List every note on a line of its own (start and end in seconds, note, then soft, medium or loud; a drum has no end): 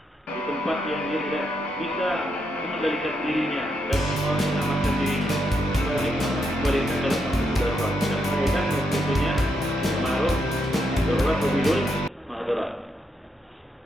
0.27 0.50 G3 medium
0.27 0.51 B3 medium
0.27 0.50 D4 medium
0.27 0.51 B4 medium
0.51 0.73 G3 medium
0.51 0.73 B3 medium
0.51 0.73 D4 medium
0.51 0.74 B4 medium
0.74 0.95 G3 medium
0.74 0.95 B3 medium
0.74 0.95 D4 medium
0.74 0.96 B4 medium
0.96 1.17 G3 medium
0.96 1.19 B3 medium
0.96 1.18 D4 medium
0.96 1.19 B4 medium
1.18 1.40 G3 medium
1.18 1.41 B3 loud
1.18 1.41 D4 medium
1.18 1.41 B4 medium
1.41 1.63 G3 medium
1.41 1.64 B3 medium
1.41 1.63 D4 medium
1.41 1.64 B4 medium
1.64 1.86 G3 medium
1.64 1.87 B3 medium
1.64 1.87 D4 medium
1.64 1.87 B4 medium
1.88 2.09 G3 medium
1.88 2.09 B3 medium
1.88 2.09 D4 medium
1.88 2.10 B4 medium
2.10 2.32 F3 medium
2.10 2.32 A3 medium
2.10 2.33 C4 medium
2.10 2.34 F4 medium
2.10 2.34 A4 medium
2.33 2.55 F3 medium
2.33 2.55 A3 medium
2.33 2.55 C4 medium
2.33 2.56 F4 medium
2.33 2.56 A4 medium
2.56 2.77 F3 medium
2.56 2.78 A3 medium
2.56 2.78 C4 medium
2.56 2.78 F4 medium
2.56 2.79 A4 medium
2.78 3.00 F3 medium
2.78 3.00 A3 medium
2.78 3.01 C4 medium
2.78 3.01 F4 medium
2.78 3.02 A4 medium
3.01 3.24 F3 medium
3.01 3.24 A3 medium
3.01 3.25 C4 medium
3.01 3.25 F4 loud
3.01 3.25 A4 medium
3.25 3.47 F3 medium
3.25 3.47 A3 medium
3.25 3.48 C4 medium
3.25 3.48 F4 medium
3.25 3.48 A4 medium
3.48 3.69 F3 medium
3.48 3.70 A3 medium
3.48 3.70 C4 medium
3.48 3.70 F4 medium
3.48 3.71 A4 medium
3.71 3.92 F3 medium
3.71 3.92 A3 medium
3.71 3.92 C4 medium
3.71 3.92 F4 medium
3.71 3.92 A4 medium
3.92 4.13 G1 medium
3.92 4.38 G2 medium
3.92 4.37 D3 medium
3.92 4.60 G3 medium
3.92 4.17 G3 medium
3.92 4.60 B3 medium
3.92 4.15 B3 medium
3.92 4.60 D4 medium
3.92 4.13 D4 medium
3.92 4.59 B4 loud
3.92 kick loud
3.92 crash medium
4.14 4.35 G1 medium
4.14 4.38 B3 medium
4.14 4.40 D4 medium
4.14 closed hi-hat medium
4.18 4.38 G3 medium
4.38 4.58 G1 medium
4.38 4.63 D3 medium
4.38 4.61 G3 medium
4.38 4.61 B3 medium
4.38 4.59 D4 medium
4.38 snare loud
4.38 closed hi-hat medium
4.59 4.80 G1 medium
4.59 4.81 G3 medium
4.59 5.26 G3 medium
4.59 5.28 B3 medium
4.59 4.82 B3 medium
4.59 4.84 D4 medium
4.59 5.27 D4 medium
4.59 5.28 B4 medium
4.59 closed hi-hat medium
4.64 5.08 G2 medium
4.64 4.80 D3 medium
4.81 5.04 G1 medium
4.81 5.25 D3 medium
4.81 5.06 G3 medium
4.81 5.05 B3 medium
4.81 5.03 D4 medium
4.81 kick medium
4.81 closed hi-hat medium
5.05 5.26 G1 medium
5.05 5.26 G3 medium
5.05 5.27 B3 medium
5.05 5.28 D4 medium
5.05 closed hi-hat medium
5.20 snare soft
5.25 5.49 G1 medium
5.25 5.71 G2 medium
5.25 5.72 D3 medium
5.25 5.50 G3 medium
5.25 5.73 G3 medium
5.25 5.49 B3 loud
5.25 5.73 D4 medium
5.25 5.47 D4 loud
5.29 5.73 B3 medium
5.29 5.74 B4 medium
5.29 snare loud
5.29 closed hi-hat medium
5.48 5.72 G1 medium
5.48 5.73 G3 medium
5.48 5.73 B3 medium
5.48 5.71 D4 medium
5.48 kick medium
5.48 closed hi-hat medium
5.73 5.95 F1 medium
5.73 6.19 F2 medium
5.73 6.17 C3 medium
5.73 6.41 F3 medium
5.73 5.97 F3 medium
5.73 6.41 A3 medium
5.73 5.95 A3 medium
5.73 6.42 C4 loud
5.73 5.94 C4 medium
5.73 6.42 F4 medium
5.73 6.41 A4 medium
5.73 kick loud
5.73 closed hi-hat medium
5.95 6.16 F1 medium
5.95 6.19 F3 medium
5.95 6.20 A3 medium
5.95 6.21 C4 medium
5.95 closed hi-hat medium
6.18 6.39 C2 medium
6.18 6.42 C3 medium
6.18 6.41 F3 medium
6.18 6.41 A3 medium
6.18 6.39 C4 medium
6.18 snare medium
6.18 closed hi-hat medium
6.40 6.62 F1 medium
6.40 6.89 F2 medium
6.40 6.62 C3 medium
6.40 6.63 F3 medium
6.40 6.64 A3 medium
6.40 7.09 A3 medium
6.40 6.66 C4 medium
6.40 7.10 C4 medium
6.40 7.10 F4 medium
6.40 7.09 A4 medium
6.40 closed hi-hat medium
6.45 7.09 F3 medium
6.63 6.85 F1 medium
6.63 7.09 C3 medium
6.63 6.88 F3 medium
6.63 6.87 A3 medium
6.63 6.85 C4 medium
6.63 kick medium
6.63 closed hi-hat medium
6.86 7.08 F1 medium
6.86 7.10 F3 soft
6.86 7.11 A3 medium
6.86 7.12 C4 medium
6.86 closed hi-hat medium
7.09 7.31 F1 medium
7.09 7.54 F2 medium
7.09 7.55 C3 medium
7.09 7.54 F3 medium
7.09 7.35 F3 medium
7.09 7.54 A3 medium
7.09 7.33 A3 medium
7.09 7.55 C4 medium
7.09 7.31 C4 loud
7.09 7.55 F4 medium
7.09 7.56 A4 medium
7.09 snare loud
7.09 closed hi-hat medium
7.32 7.54 D2 medium
7.32 7.55 A3 medium
7.32 7.54 C4 medium
7.32 kick medium
7.32 closed hi-hat medium
7.36 7.56 F3 medium
7.55 7.76 G1 medium
7.55 8.01 G2 medium
7.55 8.01 D3 medium
7.55 8.26 G3 medium
7.55 7.81 G3 medium
7.55 8.23 B3 medium
7.55 7.79 B3 medium
7.55 8.23 D4 medium
7.55 7.77 D4 medium
7.55 8.23 B4 medium
7.55 kick loud
7.55 closed hi-hat medium
7.78 7.99 G1 medium
7.78 8.03 G3 medium
7.78 8.04 B3 medium
7.78 8.04 D4 medium
7.78 closed hi-hat medium
8.01 8.22 G1 medium
8.01 8.27 D3 medium
8.01 8.26 G3 medium
8.01 snare loud
8.01 closed hi-hat medium
8.05 8.25 B3 medium
8.05 8.23 D4 medium
8.24 8.44 G1 medium
8.24 8.46 D3 medium
8.24 8.49 G3 medium
8.24 8.91 G3 medium
8.24 8.92 B3 medium
8.24 8.49 B3 medium
8.24 8.50 D4 medium
8.24 8.91 D4 medium
8.24 8.91 B4 medium
8.24 closed hi-hat medium
8.28 8.72 G2 medium
8.47 8.67 G1 medium
8.47 8.93 D3 medium
8.47 8.74 G3 medium
8.47 8.71 B3 medium
8.47 kick medium
8.47 closed hi-hat medium
8.51 8.69 D4 medium
8.70 8.90 G1 medium
8.70 8.94 B3 medium
8.70 8.95 D4 medium
8.70 closed hi-hat medium
8.75 8.94 G3 medium
8.91 9.13 G1 medium
8.91 9.37 G2 medium
8.91 9.37 D3 medium
8.91 9.37 G3 medium
8.91 9.19 G3 medium
8.91 9.37 B3 medium
8.91 9.37 D4 medium
8.91 9.38 B4 medium
8.91 snare loud
8.91 closed hi-hat medium
8.95 9.16 B3 medium
8.95 9.14 D4 loud
9.15 9.35 G1 medium
9.15 9.38 B3 medium
9.15 9.37 D4 medium
9.15 kick medium
9.15 closed hi-hat medium
9.19 9.40 G3 medium
9.36 9.58 C2 medium
9.36 10.04 C3 medium
9.36 9.81 C3 medium
9.36 10.04 E3 medium
9.36 10.06 G3 medium
9.36 10.05 C4 medium
9.36 10.04 E4 medium
9.36 10.03 C5 loud
9.36 kick loud
9.36 closed hi-hat medium
9.40 9.64 G3 medium
9.40 9.62 C4 medium
9.40 9.60 E4 medium
9.60 9.80 C2 medium
9.60 9.84 C4 medium
9.60 9.84 E4 medium
9.60 closed hi-hat medium
9.65 9.83 G3 medium
9.82 10.03 G1 medium
9.82 10.07 C3 medium
9.82 10.06 G3 medium
9.82 10.05 C4 medium
9.82 10.03 E4 medium
9.82 snare loud
9.82 closed hi-hat medium
10.04 10.26 C2 medium
10.04 10.72 C3 medium
10.04 10.73 E3 medium
10.04 10.73 G3 medium
10.04 10.26 G3 medium
10.04 10.73 C4 medium
10.04 10.27 C4 medium
10.04 10.29 E4 medium
10.04 10.73 E4 medium
10.04 10.72 C5 medium
10.04 closed hi-hat medium
10.08 10.24 C3 medium
10.25 10.49 C2 medium
10.25 10.71 C3 medium
10.25 10.53 G3 medium
10.25 10.52 C4 medium
10.25 kick medium
10.25 closed hi-hat medium
10.30 10.49 E4 medium
10.50 10.72 C2 medium
10.50 10.73 C4 medium
10.50 10.74 E4 medium
10.50 closed hi-hat medium
10.54 10.72 G3 medium
10.63 snare soft
10.72 10.94 C2 medium
10.72 11.18 C3 medium
10.72 11.19 E3 medium
10.72 10.98 G3 medium
10.72 11.17 G3 medium
10.72 10.96 C4 medium
10.72 11.19 C4 medium
10.72 10.95 E4 loud
10.72 11.19 E4 medium
10.72 11.19 C5 medium
10.72 snare loud
10.72 closed hi-hat medium
10.96 11.17 A1 medium
10.96 11.19 G3 medium
10.96 11.19 C4 medium
10.96 11.18 E4 medium
10.96 kick medium
10.96 closed hi-hat medium
11.18 11.40 G1 medium
11.18 11.65 G2 medium
11.18 11.64 D3 medium
11.18 11.86 G3 medium
11.18 11.45 G3 loud
11.18 11.86 B3 medium
11.18 11.42 B3 medium
11.18 11.87 D4 medium
11.18 11.86 B4 medium
11.18 kick loud
11.18 closed hi-hat medium
11.22 11.41 D4 loud
11.41 11.62 G1 medium
11.41 11.66 B3 medium
11.41 11.67 D4 medium
11.41 closed hi-hat medium
11.46 11.65 G3 medium
11.64 11.85 G1 medium
11.64 11.89 D3 medium
11.64 11.88 G3 medium
11.64 11.88 B3 medium
11.64 snare loud
11.64 closed hi-hat medium
11.69 11.86 D4 medium
11.87 12.08 G1 medium
11.87 12.08 G2 medium
11.87 12.08 D3 medium
11.87 12.08 G3 medium
11.87 12.08 B3 medium
11.87 12.08 D4 medium
11.87 12.08 B4 medium
11.87 closed hi-hat medium